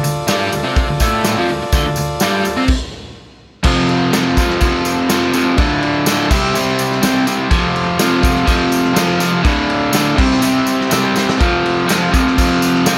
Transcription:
Already playing: transistor combo organ F4 A4 D5
0.04 overdriven electric guitar D2, open hi-hat, tambourine
0.27 overdriven electric guitar G2 G3, snare, open hi-hat, tambourine
0.52 overdriven electric guitar D2, open hi-hat, tambourine
0.64 overdriven electric guitar C3 C4
0.76 kick, open hi-hat, tambourine
0.89 overdriven electric guitar D2
1.00 overdriven electric guitar A2 A3, kick, open hi-hat, tambourine
1.24 snare, open hi-hat, tambourine
1.37 overdriven electric guitar F2 F3
1.49 overdriven electric guitar D2, open hi-hat
1.63 muted overdriven electric guitar stroke
1.72 overdriven electric guitar D2 D3, kick, open hi-hat, tambourine
1.85 overdriven electric guitar D2
1.96 overdriven electric guitar D2, open hi-hat, tambourine
2.20 overdriven electric guitar G2 G3, snare, open hi-hat, tambourine
2.44 overdriven electric guitar D2, open hi-hat, tambourine
2.57 overdriven electric guitar C3 C4
2.68 kick, crash
3.63 overdriven electric guitar F2 C3 F3, transistor combo organ F4 A4 C5, kick, crash, tambourine
3.89 crash
4.12 overdriven electric guitar F2 C3 F3, snare, tambourine, crash
4.37 overdriven electric guitar F2 C3 F3, kick, tambourine, crash
4.50 snare
4.60 overdriven electric guitar F2 C3 F3, kick, tambourine, crash
4.85 tambourine, crash
5.09 overdriven electric guitar F2 C3 F3, snare, tambourine, crash
5.33 overdriven electric guitar F2 C3 F3, tambourine, crash
5.57 overdriven electric guitar D2 A2 D3, transistor combo organ F4 A4 D5, kick, tambourine, crash
5.82 crash
6.06 overdriven electric guitar D2 A2 D3, snare, tambourine, crash
6.30 overdriven electric guitar C3 G3 C4, transistor combo organ G4 C5 E5, kick, tambourine, crash
6.44 snare
6.54 overdriven electric guitar C3 G3 C4, tambourine, crash
6.79 tambourine, crash
6.92 snare
7.02 overdriven electric guitar C3 G3 C4, transistor combo organ G5, snare, tambourine, crash
7.27 overdriven electric guitar C3 G3 C4, transistor combo organ E5, tambourine, crash
7.50 overdriven electric guitar F2 C3 F3, transistor combo organ A4 C5 F5, kick, tambourine, crash
7.76 crash
7.98 overdriven electric guitar F2 C3 F3, snare, tambourine, crash
8.22 overdriven electric guitar F2 C3 F3, kick, tambourine, crash
8.36 snare
8.45 overdriven electric guitar F2 C3 F3, kick, tambourine, crash
8.72 tambourine, crash
8.84 snare
8.93 overdriven electric guitar F2 C3 F3, snare, tambourine, crash
9.19 overdriven electric guitar F2 C3 F3, tambourine, crash
9.43 overdriven electric guitar D2 A2 D3, transistor combo organ A4, kick, tambourine, crash
9.47 transistor combo organ D5 F5
9.70 crash
9.91 overdriven electric guitar D2 A2 D3, snare, tambourine, crash
10.15 overdriven electric guitar C3 G3 C4, transistor combo organ G4 C5 E5, kick, crash
10.31 snare
10.40 overdriven electric guitar C3 G3 C4, tambourine, crash
10.67 tambourine, crash
10.81 snare
10.90 overdriven electric guitar C3 G3 C4, snare, tambourine, crash
11.14 overdriven electric guitar C3 G3 C4, snare, tambourine
11.29 snare
11.38 overdriven electric guitar F2 C3 F3, transistor combo organ A4 C5 F5, kick, tambourine, crash
11.66 crash
11.87 overdriven electric guitar F2 C3 F3, snare, tambourine, crash
12.11 overdriven electric guitar F2 C3 F3, kick, tambourine, crash
12.27 snare
12.37 overdriven electric guitar F2 C3 F3, kick, tambourine, crash
12.62 tambourine, crash
12.74 snare
12.86 overdriven electric guitar F2 C3 F3, snare, tambourine, crash

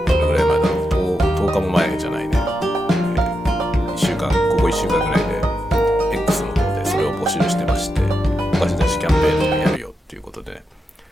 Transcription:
Already playing: steel-string acoustic guitar G2 F3 F4 G4
0.05 upright bass D#2, steel-string acoustic guitar D#3, upright piano A#3 G4, kick, shaker
0.09 nylon-string guitar C5, upright piano D#5
0.21 five-string banjo D#5, shaker
0.36 steel-string acoustic guitar D#4, nylon-string guitar A#4
0.50 five-string banjo G5, shaker
0.63 steel-string acoustic guitar G3, five-string banjo D#5, snare, shaker
0.78 shaker
0.91 steel-string acoustic guitar G4, five-string banjo D#5, kick
1.06 shaker
1.19 upright bass D#2, steel-string acoustic guitar D#3, nylon-string guitar G4, five-string banjo F5, kick, shaker
1.34 shaker
1.48 steel-string acoustic guitar D#4, five-string banjo D#5
1.62 shaker
1.76 steel-string acoustic guitar G3, nylon-string guitar D#4, five-string banjo D#5, snare, shaker
1.90 shaker
2.03 upright piano A#3 G4 D#5
2.18 shaker
2.31 upright bass A#1, steel-string acoustic guitar A#2, upright piano A#3 F4, kick, shaker
2.35 nylon-string guitar F4, upright piano D5
2.47 five-string banjo D5, shaker
2.61 steel-string acoustic guitar D4, nylon-string guitar G4, shaker
2.75 five-string banjo G5, shaker
2.89 steel-string acoustic guitar F3, nylon-string guitar F4, five-string banjo F5, snare, shaker
3.04 shaker
3.17 steel-string acoustic guitar A#4, five-string banjo F5, kick
3.32 shaker
3.45 upright bass A#1, steel-string acoustic guitar A#2, nylon-string guitar F4, kick, shaker
3.60 five-string banjo D5, shaker
3.74 steel-string acoustic guitar D4, kick
3.88 five-string banjo C5, shaker
4.02 upright bass G#1, steel-string acoustic guitar F3, snare, shaker
4.16 shaker
4.30 upright bass G1, upright piano A#3 F4 D5, five-string banjo A#4, nylon-string guitar A#4, kick, snare
4.44 shaker
4.57 upright bass G#1, steel-string acoustic guitar G#2, upright piano G#3 A#3 A#5, kick, shaker
4.66 upright piano B3
4.73 five-string banjo D#5, shaker
4.87 steel-string acoustic guitar D#4, nylon-string guitar B4, shaker
5.01 five-string banjo G5, shaker
5.15 steel-string acoustic guitar G#3, five-string banjo D#5, snare, shaker
5.30 shaker
5.43 steel-string acoustic guitar A#4, five-string banjo D#5, kick
5.58 shaker
5.71 upright bass G#1, steel-string acoustic guitar G#2, nylon-string guitar A#4, five-string banjo F5, kick, shaker
5.85 shaker
5.99 steel-string acoustic guitar D#4, five-string banjo D#5, shaker
6.14 nylon-string guitar G4, shaker
6.27 steel-string acoustic guitar G#3, five-string banjo D#5, snare, shaker
6.42 shaker
6.54 upright bass G1, steel-string acoustic guitar G2, upright piano G3 F4, kick, snare, shaker
6.58 nylon-string guitar F4, upright piano B4
6.69 shaker
6.84 steel-string acoustic guitar G2, nylon-string guitar G4, shaker
6.98 five-string banjo D5, shaker
7.13 steel-string acoustic guitar D4
7.26 five-string banjo G5, shaker
7.40 steel-string acoustic guitar F3, five-string banjo F5, snare, shaker
7.55 shaker
7.68 steel-string acoustic guitar G4, five-string banjo F5, kick
7.83 shaker
7.96 upright bass G1, steel-string acoustic guitar G2, kick, shaker
8.10 five-string banjo D5, shaker
8.25 steel-string acoustic guitar D4, kick
8.39 five-string banjo B4, shaker
8.53 upright bass F1, steel-string acoustic guitar F3, snare, shaker
8.67 shaker
8.81 upright bass D2, five-string banjo B4, nylon-string guitar B4, kick, snare
8.95 shaker
9.08 upright bass D#2, steel-string acoustic guitar D#3, tonewheel organ D#3 D#4 G4 A#4, upright piano F3 D#4 A#4, nylon-string guitar A#4, kick, crash
9.15 upright piano G3
9.23 five-string banjo D#5, shaker
9.37 steel-string acoustic guitar D#4, nylon-string guitar C5, shaker
9.51 five-string banjo G5, shaker
9.66 steel-string acoustic guitar G3, five-string banjo D#5, snare, shaker

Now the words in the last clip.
どれぐらい前だろう。10, 10日も前じゃないね、え 1週間ここ1週間ぐらいで X の方でそれを募集してまして お貸し出しキャンペーンっていうのやるよっていうことでね。